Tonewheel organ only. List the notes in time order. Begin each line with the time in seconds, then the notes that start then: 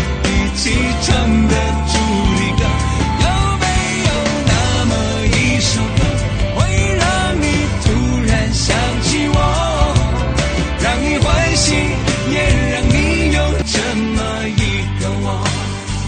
Already playing: B3 D4 F4 A4
0.73 E3 C4 F#4 A4
2.23 B3 C#4 E4 G4
2.61 B3 C#4 E4 A4
3.74 A3 C4 E4 F#4
5.63 A3 C4 E4 F#4
6.77 A3 C4 E4 F#4
8.67 A3 C4 E4 F#4 C5
8.87 D5
9.04 E5
9.25 F#5
9.43 A5
9.80 A3 C4 E4 F#4
11.69 A3 C4 E4 F#4
12.83 A3 C4 E4 F#4